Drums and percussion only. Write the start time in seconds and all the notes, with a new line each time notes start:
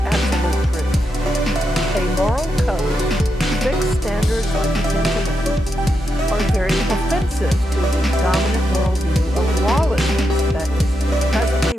0.12 snare, closed hi-hat, ride
0.23 snare
0.32 snare, closed hi-hat
0.53 closed hi-hat
0.64 kick
0.73 open hi-hat
0.79 closed hi-hat
0.94 kick, closed hi-hat, ride
1.14 closed hi-hat
1.35 closed hi-hat
1.46 snare
1.56 closed hi-hat
1.61 closed hi-hat
1.76 snare, closed hi-hat, ride
1.97 closed hi-hat
2.17 closed hi-hat
2.29 kick
2.38 open hi-hat
2.43 closed hi-hat
2.58 kick, closed hi-hat, ride
2.79 closed hi-hat
2.99 closed hi-hat
3.11 snare
3.20 kick, closed hi-hat
3.26 closed hi-hat
3.41 snare, closed hi-hat, ride
3.52 snare
3.61 snare, closed hi-hat
3.82 closed hi-hat
3.93 kick
4.02 open hi-hat
4.08 closed hi-hat
4.23 kick, closed hi-hat, crash, ride
4.43 closed hi-hat
4.64 closed hi-hat
4.75 snare
4.84 closed hi-hat
4.90 closed hi-hat
5.05 snare, closed hi-hat, ride
5.25 closed hi-hat
5.46 closed hi-hat
5.57 kick
5.67 open hi-hat
5.72 closed hi-hat
5.87 kick, closed hi-hat, ride
6.08 closed hi-hat
6.28 closed hi-hat
6.40 snare
6.49 kick, closed hi-hat
6.54 closed hi-hat
6.69 snare, closed hi-hat, ride
6.81 snare
6.90 snare, closed hi-hat
7.10 closed hi-hat
7.22 kick
7.31 open hi-hat
7.37 closed hi-hat
7.52 kick, closed hi-hat, ride
7.72 closed hi-hat
7.93 closed hi-hat
8.04 snare
8.13 closed hi-hat
8.19 closed hi-hat
8.34 snare, closed hi-hat, ride
8.54 closed hi-hat
8.75 closed hi-hat
8.86 kick
8.95 open hi-hat
9.01 closed hi-hat
9.16 kick, closed hi-hat, ride
9.36 closed hi-hat
9.57 closed hi-hat
9.68 snare
9.77 kick, closed hi-hat
9.83 closed hi-hat
9.98 snare, closed hi-hat, ride
10.09 snare
10.19 snare, closed hi-hat
10.39 closed hi-hat
10.50 kick
10.60 open hi-hat
10.65 closed hi-hat
10.80 kick, closed hi-hat, ride
11.01 closed hi-hat
11.21 closed hi-hat
11.33 snare
11.42 closed hi-hat
11.48 closed hi-hat
11.62 snare, closed hi-hat, ride